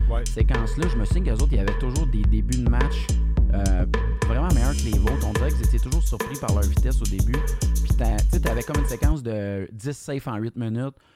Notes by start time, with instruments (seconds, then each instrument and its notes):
Already playing: 808-style bass E1
0.26 closed hi-hat
0.40 808-style bass E1, kick
0.54 cross-stick
0.82 808-style bass E1, cross-stick, closed hi-hat
1.11 808-style bass F#1, kick
1.40 kick, closed hi-hat
1.54 808-style bass E1
1.68 cross-stick
1.96 808-style bass E1, closed hi-hat
2.24 808-style bass A1, kick
2.52 closed hi-hat
2.66 808-style bass A1, kick
2.81 cross-stick
3.09 808-style bass A1, closed hi-hat
3.37 808-style bass B1, kick
3.66 kick, closed hi-hat
3.80 808-style bass A1
3.94 cross-stick
4.22 808-style bass A1, cross-stick, closed hi-hat
4.50 808-style bass C#2, kick, crash, shaker
4.65 shaker
4.79 closed hi-hat, shaker
4.93 808-style bass C#2, kick, shaker
5.07 cross-stick, shaker
5.21 shaker
5.35 808-style bass B1, cross-stick, closed hi-hat, shaker
5.50 shaker
5.64 kick, shaker
5.78 shaker
5.92 kick, closed hi-hat, shaker
6.06 shaker
6.20 cross-stick, shaker
6.35 shaker
6.48 808-style bass C#2, closed hi-hat, shaker
6.63 shaker
6.77 808-style bass F#1, kick, shaker
6.91 shaker
7.05 closed hi-hat, shaker
7.19 808-style bass F#1, kick, shaker
7.34 cross-stick, shaker
7.48 shaker
7.62 808-style bass A1, closed hi-hat, shaker
7.76 shaker
7.90 808-style bass F#1, kick, shaker
8.04 shaker
8.19 kick, closed hi-hat, shaker
8.33 808-style bass G#1, shaker
8.46 cross-stick, shaker
8.61 shaker
8.75 808-style bass F#1, cross-stick, closed hi-hat, shaker
8.89 shaker
9.03 808-style bass E1, kick, shaker